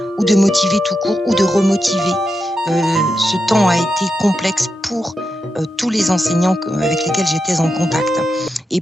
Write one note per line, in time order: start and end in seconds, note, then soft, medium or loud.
0.00 0.43 G2 medium
0.00 0.45 F4 medium
0.00 0.21 A#4 medium
0.00 0.46 D5 medium
0.22 2.98 A#4 soft
0.47 1.25 G2 medium
0.47 1.86 D5 medium
1.04 2.68 F4 soft
1.30 2.08 G2 medium
1.30 1.60 C5 medium
1.59 1.73 D5 medium
1.72 1.87 F5 medium
1.86 1.98 D5 medium
1.86 3.76 D5 medium
1.99 2.15 F5 medium
2.13 2.90 G2 medium
2.13 2.29 G5 medium
2.28 2.43 F5 medium
2.42 2.56 G5 medium
2.56 2.71 A#5 medium
2.69 3.75 F4 medium
2.69 2.82 G5 medium
2.83 2.93 A#5 medium
2.95 3.51 A2 medium
2.95 3.26 C6 loud
3.25 4.85 A#5 loud
3.51 3.77 A#2 medium
3.77 4.55 C3 medium
3.77 5.17 D#5 medium
4.34 5.98 D#4 medium
4.60 5.38 C3 medium
5.17 6.25 D#5 medium
5.43 6.21 C3 medium
5.99 7.05 D#4 medium
6.25 7.03 C3 medium
6.25 7.06 D#5 medium
6.82 7.11 A#4 medium
6.82 7.08 F5 loud
7.08 7.86 C3 medium
7.08 8.48 D#5 medium
7.08 7.66 G5 medium
7.64 8.48 D#4 medium
7.64 7.91 F5 medium
7.91 8.48 C3 medium
7.91 8.47 C5 loud